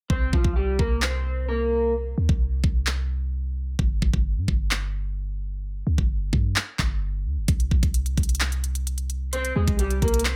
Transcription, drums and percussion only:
0.10 kick loud
0.33 kick loud
0.44 kick loud
0.79 kick medium
1.02 clap loud
2.29 kick loud
2.64 kick medium
2.87 clap loud
3.79 kick loud
4.02 kick loud
4.14 kick loud
4.48 kick medium
4.71 clap loud
5.98 kick loud
6.33 kick medium
6.56 clap loud
6.79 kick medium
6.79 clap medium
7.48 kick loud
7.48 closed hi-hat medium
7.60 closed hi-hat medium
7.71 kick loud
7.83 kick loud
7.83 closed hi-hat medium
7.94 closed hi-hat medium
8.06 closed hi-hat medium
8.17 kick medium
8.17 closed hi-hat soft
8.23 closed hi-hat medium
8.29 closed hi-hat medium
8.35 closed hi-hat medium
8.40 clap loud
8.40 closed hi-hat medium
8.52 closed hi-hat medium
8.64 closed hi-hat medium
8.75 closed hi-hat medium
8.87 closed hi-hat medium
8.98 closed hi-hat medium
9.10 closed hi-hat medium
9.33 closed hi-hat medium
9.45 closed hi-hat medium
9.68 kick loud
9.68 closed hi-hat medium
9.79 closed hi-hat medium
9.90 closed hi-hat medium
10.02 kick medium
10.02 closed hi-hat soft
10.08 closed hi-hat medium
10.14 closed hi-hat medium
10.19 closed hi-hat medium
10.25 clap loud
10.25 closed hi-hat medium

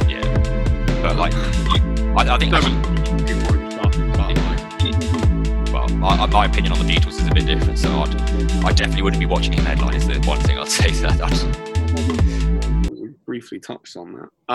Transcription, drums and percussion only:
0.01 kick loud
0.01 closed hi-hat medium
0.23 cross-stick medium
0.23 closed hi-hat medium
0.36 kick loud
0.45 closed hi-hat medium
0.66 kick medium
0.66 closed hi-hat medium
0.88 snare loud
0.88 closed hi-hat medium
1.10 closed hi-hat medium
1.23 closed hi-hat soft
1.32 closed hi-hat medium
1.44 closed hi-hat soft
1.53 open hi-hat loud
1.66 cross-stick medium
1.66 closed hi-hat medium
1.70 closed hi-hat medium
1.75 kick loud
1.75 closed hi-hat medium
1.97 closed hi-hat medium
2.19 closed hi-hat medium
2.40 closed hi-hat medium
2.62 snare loud
2.62 closed hi-hat medium
2.84 cross-stick medium
2.84 closed hi-hat medium
2.97 cross-stick medium
2.97 closed hi-hat soft
3.06 closed hi-hat medium
3.19 closed hi-hat soft
3.27 open hi-hat medium
3.40 closed hi-hat medium
3.45 closed hi-hat medium
3.49 kick loud
3.49 closed hi-hat medium
3.71 closed hi-hat medium
3.84 kick loud
3.93 closed hi-hat medium
4.14 kick medium
4.14 closed hi-hat medium
4.36 snare loud
4.36 closed hi-hat medium
4.58 closed hi-hat medium
4.71 closed hi-hat soft
4.80 closed hi-hat medium
4.92 closed hi-hat soft
5.01 open hi-hat loud
5.14 cross-stick medium
5.14 closed hi-hat medium
5.19 closed hi-hat medium
5.23 kick loud
5.23 closed hi-hat medium
5.45 closed hi-hat medium
5.66 closed hi-hat medium
5.88 closed hi-hat medium
6.10 snare loud
6.10 closed hi-hat medium
6.32 cross-stick medium
6.32 closed hi-hat medium
6.45 cross-stick soft
6.45 closed hi-hat soft
6.53 closed hi-hat medium
6.66 closed hi-hat soft
6.75 open hi-hat medium
6.88 closed hi-hat medium
6.92 closed hi-hat medium
6.97 kick loud
6.97 closed hi-hat medium
7.18 closed hi-hat medium
7.31 kick loud
7.40 closed hi-hat medium
7.62 kick medium
7.62 closed hi-hat medium
7.84 snare loud
7.84 closed hi-hat medium
8.06 closed hi-hat medium
8.18 closed hi-hat soft
8.27 closed hi-hat medium
8.40 closed hi-hat soft
8.49 open hi-hat medium
8.62 cross-stick medium
8.62 closed hi-hat medium
8.66 closed hi-hat medium
8.70 kick loud
8.70 closed hi-hat medium
8.92 closed hi-hat medium
9.14 closed hi-hat medium
9.36 closed hi-hat medium
9.58 snare loud
9.58 closed hi-hat medium
9.80 cross-stick medium
9.80 closed hi-hat medium
9.92 cross-stick soft
9.92 closed hi-hat soft
10.01 closed hi-hat medium
10.14 closed hi-hat soft
10.23 open hi-hat loud
10.36 closed hi-hat soft
10.40 closed hi-hat medium
10.45 kick loud
10.45 closed hi-hat medium
10.67 closed hi-hat medium
10.79 kick loud
10.88 closed hi-hat medium
11.10 kick medium
11.10 closed hi-hat medium
11.31 snare loud
11.31 closed hi-hat medium
11.53 closed hi-hat medium
11.66 closed hi-hat soft
11.75 closed hi-hat medium
11.88 closed hi-hat soft
11.97 open hi-hat loud
12.10 cross-stick medium
12.10 closed hi-hat medium
12.14 closed hi-hat medium
12.19 kick loud
12.19 closed hi-hat medium
12.40 closed hi-hat medium
12.62 closed hi-hat medium
12.84 closed hi-hat medium

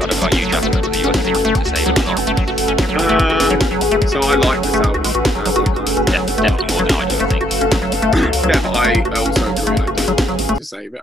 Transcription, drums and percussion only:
0.01 closed hi-hat soft
0.11 snare medium
0.11 open hi-hat loud
0.22 closed hi-hat medium
0.32 kick loud
0.32 snare loud
0.32 closed hi-hat medium
0.42 closed hi-hat soft
0.52 open hi-hat medium
0.63 closed hi-hat medium
0.73 kick loud
0.73 closed hi-hat medium
0.83 closed hi-hat soft
0.93 open hi-hat loud
1.04 closed hi-hat medium
1.14 kick loud
1.14 snare loud
1.14 closed hi-hat medium
1.24 closed hi-hat soft
1.35 open hi-hat loud
1.45 closed hi-hat medium
1.55 kick loud
1.55 closed hi-hat medium
1.65 closed hi-hat soft
1.76 open hi-hat loud
1.86 closed hi-hat medium
1.96 kick loud
1.96 snare loud
1.96 closed hi-hat medium
2.06 closed hi-hat soft
2.17 open hi-hat loud
2.27 closed hi-hat medium
2.37 kick loud
2.37 closed hi-hat medium
2.48 closed hi-hat soft
2.58 open hi-hat loud
2.68 closed hi-hat medium
2.78 kick loud
2.78 snare loud
2.78 closed hi-hat soft
2.89 closed hi-hat soft
2.99 open hi-hat loud
3.09 closed hi-hat medium
3.20 kick loud
3.20 closed hi-hat soft
3.30 closed hi-hat soft
3.40 snare medium
3.40 open hi-hat loud
3.50 closed hi-hat medium
3.61 kick loud
3.61 snare loud
3.61 closed hi-hat soft
3.71 closed hi-hat soft
3.81 open hi-hat loud
3.91 closed hi-hat medium
4.02 kick loud
4.02 closed hi-hat soft
4.12 closed hi-hat soft
4.22 open hi-hat loud
4.33 closed hi-hat soft
4.43 kick loud
4.43 snare loud
4.43 closed hi-hat medium
4.53 closed hi-hat soft
4.63 open hi-hat medium
4.74 closed hi-hat soft
4.84 kick loud
4.84 closed hi-hat soft
4.94 closed hi-hat soft
5.04 open hi-hat loud
5.15 closed hi-hat soft
5.25 kick loud
5.25 snare loud
5.25 closed hi-hat medium
5.35 closed hi-hat soft
5.46 open hi-hat medium
5.56 closed hi-hat medium
5.66 kick loud
5.66 closed hi-hat medium
5.76 closed hi-hat soft
5.87 open hi-hat loud
5.97 closed hi-hat soft
6.07 kick loud
6.07 snare loud
6.07 closed hi-hat medium
6.17 closed hi-hat soft
6.28 open hi-hat medium
6.38 closed hi-hat medium
6.48 kick loud
6.48 closed hi-hat soft
6.59 closed hi-hat soft
6.69 snare medium
6.69 open hi-hat loud
6.79 closed hi-hat medium
6.89 kick loud
6.89 snare loud
6.89 closed hi-hat soft
7.00 closed hi-hat soft
7.10 open hi-hat medium
7.20 closed hi-hat medium
7.30 kick loud
7.30 closed hi-hat medium
7.41 closed hi-hat soft
7.51 open hi-hat loud
7.61 closed hi-hat medium
7.72 kick loud
7.72 snare loud
7.72 closed hi-hat medium
7.82 closed hi-hat soft
7.92 open hi-hat medium
8.02 closed hi-hat medium
8.13 kick loud
8.13 closed hi-hat soft
8.23 closed hi-hat soft
8.33 open hi-hat loud
8.43 closed hi-hat medium
8.54 kick loud
8.54 snare loud
8.54 closed hi-hat medium
8.64 closed hi-hat soft
8.74 open hi-hat medium
8.85 closed hi-hat medium
8.95 kick loud
8.95 closed hi-hat medium
9.05 closed hi-hat soft
9.15 open hi-hat loud
9.26 closed hi-hat medium
9.36 kick loud
9.36 snare loud
9.36 closed hi-hat medium
9.46 closed hi-hat soft
9.57 open hi-hat medium
9.67 closed hi-hat medium
9.77 kick loud
9.77 closed hi-hat medium
9.87 closed hi-hat soft
9.98 snare medium
9.98 open hi-hat loud
10.08 closed hi-hat medium
10.18 kick loud
10.18 snare loud
10.18 closed hi-hat medium
10.28 closed hi-hat soft
10.39 open hi-hat medium
10.49 closed hi-hat medium

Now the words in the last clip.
it. I don't know about you, Jack. I don't know whether you were thinking to save it or not. Um, so I like this album, as I kind of said. Def- definitely more than I do. I think. yeah, but I also agree. I don't want to save it.